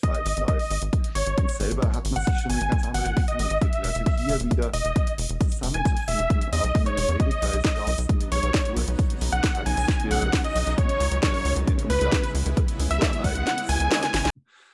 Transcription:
0.03 supersaw synth D#5, kick, closed hi-hat
0.15 closed hi-hat
0.26 analog synth bass G#1, open hi-hat
0.37 analog synth bass G#1, closed hi-hat
0.48 supersaw synth D#5, kick, closed hi-hat
0.59 open hi-hat
0.70 analog synth bass G#1, open hi-hat
0.82 analog synth bass G#1, closed hi-hat
0.93 kick, closed hi-hat
1.04 closed hi-hat
1.15 analog synth bass G#1, supersaw synth C#5, open hi-hat
1.26 analog synth bass G#1, closed hi-hat
1.38 kick, closed hi-hat
1.49 closed hi-hat
1.60 analog synth bass G#1, open hi-hat
1.71 analog synth bass G#1, closed hi-hat
1.82 kick, closed hi-hat
1.94 closed hi-hat
2.05 analog synth bass G#1, open hi-hat
2.16 analog synth bass G#1, supersaw synth F#5, closed hi-hat
2.27 kick, closed hi-hat
2.38 closed hi-hat
2.50 analog synth bass G#1, supersaw synth G#5, open hi-hat
2.61 analog synth bass G#1, closed hi-hat
2.72 kick, closed hi-hat
2.83 closed hi-hat
2.94 analog synth bass G#1, supersaw synth F#5, open hi-hat
3.06 analog synth bass G#1, closed hi-hat
3.17 kick, open hi-hat
3.28 supersaw synth D#5, closed hi-hat
3.39 analog synth bass G#1, open hi-hat
3.50 analog synth bass G#1, closed hi-hat
3.61 supersaw synth E5, kick, closed hi-hat
3.73 closed hi-hat
3.84 analog synth bass E1, open hi-hat
3.95 analog synth bass E1, closed hi-hat
4.06 supersaw synth E5, kick, closed hi-hat
4.18 open hi-hat
4.29 analog synth bass E1, open hi-hat
4.40 analog synth bass E1, closed hi-hat
4.51 kick, closed hi-hat
4.62 closed hi-hat
4.73 analog synth bass E1, supersaw synth D#5, open hi-hat
4.85 analog synth bass E1, closed hi-hat
4.96 kick, closed hi-hat
5.07 closed hi-hat
5.18 analog synth bass E1, open hi-hat
5.29 analog synth bass E1, closed hi-hat
5.41 kick, closed hi-hat
5.52 closed hi-hat
5.63 analog synth bass E1, open hi-hat
5.74 analog synth bass E1, supersaw synth G#5, closed hi-hat
5.85 kick, closed hi-hat
5.97 closed hi-hat
6.08 analog synth bass E1, supersaw synth E5, open hi-hat
6.19 analog synth bass E1, closed hi-hat
6.30 kick, closed hi-hat
6.41 closed hi-hat
6.53 analog synth bass E2, supersaw synth D#5, open hi-hat
6.64 analog synth bass B1, closed hi-hat
6.75 kick, open hi-hat
6.86 supersaw synth C#5, closed hi-hat
6.97 analog synth bass E1, open hi-hat
7.09 analog synth bass E2, closed hi-hat
7.20 ambient pad C#3 F#3 B3 D#4, supersaw synth D#5, kick, closed hi-hat
7.31 closed hi-hat
7.42 analog synth bass B1, open hi-hat
7.53 analog synth bass B1, closed hi-hat
7.65 supersaw synth D#5, kick, snare, closed hi-hat
7.76 open hi-hat
7.87 analog synth bass B1, open hi-hat
7.98 analog synth bass B1, closed hi-hat
8.09 kick, closed hi-hat
8.21 closed hi-hat
8.32 analog synth bass B1, supersaw synth C#5, open hi-hat
8.43 analog synth bass B1, closed hi-hat
8.54 kick, snare, closed hi-hat
8.65 closed hi-hat
8.76 analog synth bass B1, open hi-hat
8.88 analog synth bass B1, closed hi-hat
8.99 ambient pad C#4, kick, closed hi-hat
9.10 closed hi-hat
9.21 analog synth bass B1, open hi-hat
9.32 analog synth bass B1, supersaw synth F#5, closed hi-hat
9.44 kick, snare, closed hi-hat
9.55 closed hi-hat
9.66 analog synth bass B1, supersaw synth G#5, open hi-hat
9.77 analog synth bass B1, closed hi-hat
9.88 kick, snare, closed hi-hat
10.00 closed hi-hat
10.11 analog synth bass B1, supersaw synth F#5, open hi-hat
10.22 analog synth bass B1, closed hi-hat
10.33 kick, snare, open hi-hat
10.44 supersaw synth D#5, closed hi-hat
10.56 analog synth bass B1, open hi-hat
10.67 analog synth bass B1, closed hi-hat
10.78 ambient pad G#3 B3 E4, supersaw synth C#5, kick, closed hi-hat
10.89 closed hi-hat
11.00 analog synth bass C#2, open hi-hat
11.12 analog synth bass C#2, closed hi-hat
11.23 supersaw synth C#5, kick, snare, closed hi-hat
11.34 open hi-hat
11.45 analog synth bass C#2, open hi-hat
11.56 analog synth bass C#2, closed hi-hat
11.67 kick, closed hi-hat
11.79 closed hi-hat
11.90 analog synth bass C#2, supersaw synth B4, open hi-hat
12.01 analog synth bass C#2, closed hi-hat
12.12 kick, snare, closed hi-hat
12.24 closed hi-hat
12.35 analog synth bass C#2, open hi-hat
12.46 analog synth bass C#2, closed hi-hat
12.57 kick, closed hi-hat
12.68 closed hi-hat
12.79 analog synth bass C#2, open hi-hat
12.91 analog synth bass C#2, supersaw synth E5, closed hi-hat
13.02 kick, snare, closed hi-hat
13.13 closed hi-hat
13.24 analog synth bass C#2, supersaw synth F#5, kick, open hi-hat
13.35 analog synth bass C#2, closed hi-hat
13.47 snare, closed hi-hat
13.58 closed hi-hat
13.69 analog synth bass C#2, supersaw synth G#5, open hi-hat
13.80 analog synth bass C#2, closed hi-hat
13.91 snare, open hi-hat
14.02 supersaw synth G#5, snare, closed hi-hat
14.14 analog synth bass G#1, snare, open hi-hat
14.25 analog synth bass B1, snare, closed hi-hat

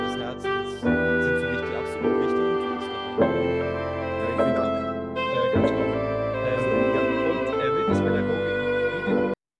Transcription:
Already playing: upright piano G1 G2 B3 D4 F4 G4 A4 D5, saxophone section G4
0.44 saxophone section G4
0.83 upright piano E2 E3 B3 D4 E4 F#4, saxophone section D4 G4 B4
0.87 upright piano D5
0.92 upright piano G4
1.63 saxophone section A4
2.01 upright piano B3 D4 E4 F4 A4, saxophone section B3 D4 G4
2.10 upright piano G4
2.80 saxophone section G4
3.18 upright piano F1 F2 F3 A3 C4 E4 C5, saxophone section C4 E4 A4
3.60 saxophone section D5
3.99 saxophone section C5
4.36 upright piano G#3 C4 E4 F4 C5, saxophone section E5
4.41 upright piano A3
5.16 saxophone section C5
5.53 upright piano A1 A2 A3 C4 E4 G4 B4, saxophone section C4 E4 A4
5.64 upright piano C5
5.93 saxophone section D5
6.33 saxophone section E4 G4 C5
6.70 upright piano A3 B3 E4 G4
6.75 upright piano C4 D5
7.52 saxophone section A4
7.88 upright piano G1 G2 G3 B3 D4 F4 B4, saxophone section D4 F4 B4
9.07 upright piano G3 B3 D4 F4 A4
9.17 upright piano B4

